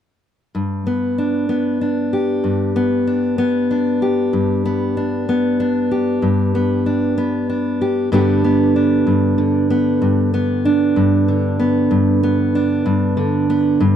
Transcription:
0.55 G2
0.87 B3
1.18 D4
1.49 B3
1.81 D4
2.13 G4
2.44 G2
2.76 B3
3.07 D4
3.38 B3
3.71 D4
4.02 G4
4.33 G2
4.65 B3
4.97 D4
5.29 B3
5.60 D4
5.91 G4
6.22 G2
6.55 B3
6.86 D4
7.18 B3
7.50 D4
7.81 G4
8.12 G2 D3 B3 D4 G4
8.44 B3
8.76 D4
9.07 G2
9.38 D3
9.70 B3
10.02 G2
10.34 B3
10.65 D4
10.96 G2
11.28 D3
11.59 B3
11.91 G2
12.23 B3
12.55 D4
12.86 G2
13.17 D3
13.50 B3
13.80 G2

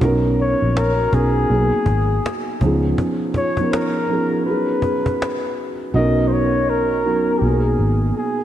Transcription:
0.00 B1 F#3 B3 C#4 D#4 A#4, cajon bass
0.40 C#5, cajon slap
0.62 A#1, cajon slap
0.77 A#4, cajon slap
1.01 cajon slap
1.12 B1 F#3 B3 C#4 D#4 G#4 A#4, cajon bass
1.38 cajon slap
1.49 B1 F#3 A#3 B3 D#4 G#4, cajon slap
1.86 G#1, cajon bass
2.12 cajon slap
2.26 cajon slap
2.61 C#2 F3 B3 C#4, cajon bass
2.65 D#4 G#4
2.86 cajon slap
2.98 cajon bass
3.24 cajon slap
3.34 C#5, cajon bass
3.57 F3 B3 C#4, cajon bass
3.61 D#4 A#4
3.73 A#4, cajon slap
4.08 F3 B3 C#4 D#4, cajon slap
4.13 G#4
4.34 cajon slap
4.46 F#3 B3 C#4 D#4 B4, cajon slap
4.50 G#4
4.71 cajon slap
4.82 cajon bass
5.06 cajon bass
5.22 cajon slap
5.46 cajon slap
5.58 cajon slap
5.82 cajon slap
5.94 B1 F#3 B3 C#4 D#4 A#4 D#5
6.28 C5
6.33 C#5
6.70 A#4
7.05 F#3 B3 C#4 D#4 A#4
7.39 B1 B2 F#3 G4
7.43 A#3 B3 D#4 F#4 G#4
7.51 G#4
7.79 G#1
8.17 G#4

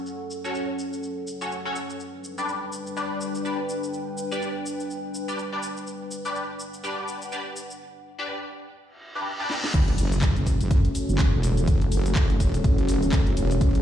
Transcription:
Already playing: F#3 C#4 A4 F#5
0.06 shaker
0.31 shaker
0.44 C#4 F#4 A4 C#5, shaker
0.55 shaker
0.79 shaker
0.93 shaker
1.03 shaker
1.28 shaker
1.41 C#4 F#4 A4 C#5, shaker
1.52 shaker
1.65 C#4 F#4 A4 C#5
1.76 shaker
1.90 shaker
2.00 G3 D4 B4, shaker
2.24 shaker
2.38 D4 G4 B4 D5, shaker
2.48 B4, shaker
2.73 shaker
2.87 shaker
2.97 D4 G4 B4 D5, shaker
3.13 G5
3.21 shaker
3.35 shaker
3.45 D4 G4 B4 D5, shaker
3.69 shaker
3.83 shaker
3.94 shaker
4.18 shaker
4.32 D4 G4 B4 D5, shaker
4.42 shaker
4.66 shaker
4.80 shaker
4.90 shaker
5.15 shaker
5.28 D4 G4 B4 D5, shaker
5.39 shaker
5.52 D4 G4 B4 D5
5.63 shaker
5.77 shaker
5.87 shaker
6.11 shaker
6.25 D4 G4 B4 D5, shaker
6.36 shaker
6.53 F#5
6.60 shaker
6.74 shaker
6.84 D4 G4 B4 D5, shaker
7.08 shaker
7.22 shaker
7.32 D4 G4 B4 D5, shaker
7.57 shaker
7.71 shaker
8.19 D4 G4 B4 D5
8.77 reverse cymbal
9.15 D4 G4 B4 D5
9.40 D4 G4 B4 D5
9.50 snare
9.64 snare
9.74 F#1 A3 C#4 F#4, kick, closed hi-hat, crash, impact, shaker
9.88 closed hi-hat
9.98 F#1, open hi-hat, shaker
10.12 closed hi-hat, shaker
10.22 kick, clap, closed hi-hat, shaker
10.32 A4
10.36 F#1, closed hi-hat
10.47 kick, open hi-hat, shaker
10.61 F#1, closed hi-hat, shaker
10.71 F#1, kick, closed hi-hat, shaker
10.85 closed hi-hat
10.95 open hi-hat, shaker
11.09 F#1, shaker
11.19 kick, clap, closed hi-hat, shaker
11.33 E1
11.43 open hi-hat, shaker
11.57 closed hi-hat, shaker
11.68 F#1, kick, closed hi-hat, shaker
11.82 closed hi-hat
11.92 open hi-hat, shaker
12.06 closed hi-hat, shaker
12.15 F#1, kick, clap, closed hi-hat, shaker
12.30 closed hi-hat
12.40 kick, open hi-hat, shaker
12.54 closed hi-hat, shaker
12.64 F#1, kick, closed hi-hat, shaker
12.78 closed hi-hat
12.89 open hi-hat, shaker
13.03 closed hi-hat, shaker
13.12 F#1, kick, clap, closed hi-hat, shaker
13.27 closed hi-hat
13.37 E1, open hi-hat, shaker
13.51 closed hi-hat, shaker
13.61 F#1, kick, closed hi-hat, shaker
13.75 closed hi-hat

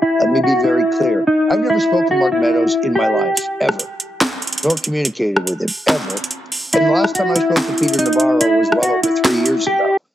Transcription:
0.02 E4
0.44 F#4
0.64 E4
1.27 D#4
1.70 E4
2.11 F#4
2.32 E4
2.95 G4
3.37 closed hi-hat
3.69 cross-stick
3.79 closed hi-hat
4.00 closed hi-hat
4.21 cross-stick, snare, clap, closed hi-hat
4.42 closed hi-hat
4.47 closed hi-hat
4.53 closed hi-hat
4.58 closed hi-hat
4.63 closed hi-hat
4.70 closed hi-hat
4.77 closed hi-hat
4.84 closed hi-hat
5.05 closed hi-hat
5.37 cross-stick
5.47 closed hi-hat
5.68 open hi-hat
5.89 cross-stick, snare, clap, closed hi-hat
6.10 closed hi-hat
6.17 closed hi-hat
6.24 closed hi-hat
6.31 closed hi-hat
6.52 open hi-hat
6.73 E4, closed hi-hat
7.04 cross-stick
7.15 F#4, closed hi-hat
7.35 E4, closed hi-hat
7.57 cross-stick, snare, clap, closed hi-hat
7.78 closed hi-hat
7.83 closed hi-hat
7.88 closed hi-hat
7.93 closed hi-hat
7.98 D#4, closed hi-hat
8.06 closed hi-hat
8.13 closed hi-hat
8.20 closed hi-hat
8.41 E4, closed hi-hat
8.72 cross-stick
8.82 F#4, closed hi-hat
9.03 E4, closed hi-hat
9.25 snare, clap, closed hi-hat
9.46 closed hi-hat
9.67 G4

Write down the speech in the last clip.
Let me be very clear. I've never spoken to Mark Meadows in my life, ever, nor communicated with him, ever. And the last time I spoke to Peter Navarro was well over three years ago.